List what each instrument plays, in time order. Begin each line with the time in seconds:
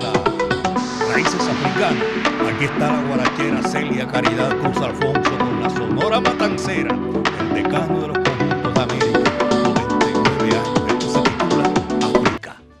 Already playing: analog synth pad D3 G3 F#4, analog synth lead B4
0.01 tambourine, muted conga
0.14 sub bass E1, synth arpeggio sound B4, kick, closed hi-hat, tambourine, djembe slap, djembe tone
0.26 synth arpeggio sound E4, cross-stick, tambourine, muted conga, high conga
0.39 sub bass E2, synth arpeggio sound B4, closed hi-hat, tambourine
0.50 synth arpeggio sound F#4, mid tom, tambourine, muted conga, high conga
0.64 synth arpeggio sound F#3, closed hi-hat, mid tom, tambourine, djembe tone
0.75 sub bass B1, analog synth pad D3 B3 A4, synth stab A3 B3 D4 F#4, synth arpeggio sound B3, downlifter
1.01 synth arpeggio sound A4
1.15 synth stab A3 B3 D4 B4, synth arpeggio sound F#4
1.26 synth arpeggio sound D4, clap
1.39 synth arpeggio sound B3
1.51 synth stab A3 B3 D4 F#4, mid tom
1.65 synth arpeggio sound F#3
1.76 synth arpeggio sound F#4
1.90 synth stab A3 B3 D4 F#4
2.01 synth arpeggio sound A4
2.15 synth stab A3 B3 D4 F#4
2.26 synth arpeggio sound D4, clap
2.40 synth stab A3 B3 D4 A4, synth arpeggio sound E4
2.51 mid tom
2.76 synth stab A3 B3 D4 F#4
2.90 synth arpeggio sound B3
3.15 synth stab A3 B3 D4 B4
3.26 clap
3.40 synth arpeggio sound E4
3.51 synth stab A3 B3 D4 F#4, mid tom
3.65 synth arpeggio sound F#3
3.76 synth arpeggio sound F#3
3.90 synth stab A3 B3 D4 F#4
4.15 synth stab A3 B3 D4 F#4, synth arpeggio sound B4
4.26 synth arpeggio sound E4, clap
4.40 synth stab A3 B3 D4 A4, synth arpeggio sound B4
4.51 synth arpeggio sound F#4, mid tom
4.64 synth arpeggio sound F#3, mid tom
4.76 sub bass E2, analog synth pad G3 F#4, synth stab G3 D4 E4 F#4, synth arpeggio sound B3
4.90 muted conga
5.01 synth arpeggio sound A4
5.14 synth stab G3 D4 E4 A4, synth arpeggio sound F#4, muted conga
5.26 synth arpeggio sound D4, clap
5.40 synth arpeggio sound B3, muted conga, low conga
5.51 synth stab G3 D4 E4 F#4, mid tom
5.65 synth arpeggio sound F#3, muted conga
5.76 synth arpeggio sound F#4, high conga
5.89 synth stab G3 D4 E4 F#4, high conga
6.01 synth arpeggio sound A4, muted conga, high conga
6.14 synth stab G3 D4 E4 F#4
6.26 synth arpeggio sound D4, clap, muted conga, low conga
6.40 synth stab G3 D4 E4 G4, synth arpeggio sound E4
6.51 mid tom, muted conga
6.65 high conga
6.76 synth stab G3 D4 E4 F#4
6.90 synth arpeggio sound B3, muted conga
7.14 synth stab G3 D4 E4 A4, muted conga, low conga
7.26 clap
7.39 synth arpeggio sound E4, muted conga, low conga
7.51 synth stab G3 D4 E4 F#4, mid tom
7.65 synth arpeggio sound F#3, muted conga
7.76 synth arpeggio sound F#3, high conga
7.89 synth stab G3 D4 E4 F#4
8.01 muted conga
8.15 synth arpeggio sound F#4
8.26 synth arpeggio sound B4, clap, muted conga, high conga
8.39 synth stab G3 D4 E4 F#4, synth arpeggio sound B4
8.51 synth arpeggio sound F#4, mid tom, muted conga, high conga
8.65 synth arpeggio sound D4, mid tom
8.75 sub bass B1, analog synth pad D3 B3 A4, synth stab A3 B3 D4 F#4, synth arpeggio sound B3, kick, closed hi-hat, tambourine, impact, djembe tone
8.89 closed hi-hat, tambourine, djembe slap
9.00 synth arpeggio sound A4, open hi-hat, tambourine
9.14 sub bass B1, synth stab A3 B3 D4 B4, synth arpeggio sound F#4, tambourine, djembe tone
9.25 synth arpeggio sound D4, analog synth lead D5, kick, cross-stick, clap, closed hi-hat, tambourine
9.40 synth arpeggio sound B3, closed hi-hat, tambourine, djembe slap
9.51 sub bass B1, synth stab A3 B3 D4 F#4, cross-stick, mid tom, open hi-hat, tambourine
9.65 synth arpeggio sound F#3, closed hi-hat, tambourine, djembe tone
9.75 synth arpeggio sound F#4, analog synth lead B4, kick, closed hi-hat, tambourine
9.89 sub bass B1, synth stab A3 B3 D4 F#4, closed hi-hat, tambourine
10.01 synth arpeggio sound A4, open hi-hat, tambourine, djembe slap, djembe tone
10.14 sub bass B1, synth stab A3 B3 D4 F#4, closed hi-hat, tambourine
10.25 synth arpeggio sound D4, analog synth lead A4, kick, cross-stick, clap, closed hi-hat, tambourine
10.39 sub bass F#1, synth stab A3 B3 D4 A4, synth arpeggio sound E4, closed hi-hat, tambourine
10.51 analog synth lead B4, mid tom, open hi-hat, tambourine, djembe slap, djembe tone
10.65 closed hi-hat, tambourine
10.75 sub bass B1, synth stab A3 B3 D4 F#4, kick, closed hi-hat, tambourine
10.89 synth arpeggio sound B3, clap, closed hi-hat, tambourine, djembe slap, djembe tone
11.00 open hi-hat, tambourine
11.14 sub bass B1, synth stab A3 B3 D4 B4, closed hi-hat, tambourine
11.25 kick, cross-stick, clap, closed hi-hat, tambourine
11.39 synth arpeggio sound E4, closed hi-hat, tambourine, djembe slap, djembe tone
11.50 sub bass B1, synth stab A3 B3 D4 F#4, mid tom, open hi-hat, tambourine
11.65 synth arpeggio sound F#3, closed hi-hat, tambourine
11.75 synth arpeggio sound F#3, kick, closed hi-hat, tambourine, djembe tone
11.90 sub bass B1, synth stab A3 B3 D4 F#4, closed hi-hat, tambourine
12.01 open hi-hat, tambourine
12.14 sub bass B1, synth stab A3 B3 D4 F#4, synth arpeggio sound B4, closed hi-hat, tambourine, djembe slap
12.26 synth arpeggio sound E4, kick, cross-stick, clap, closed hi-hat, tambourine, djembe tone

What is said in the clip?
las raíces africanas, Aquí está la guarachera Celia Caridad Cruz Alfonso con la Sonora Matancera, el decano de los conjuntos de América, 99 años. Esto se titula África.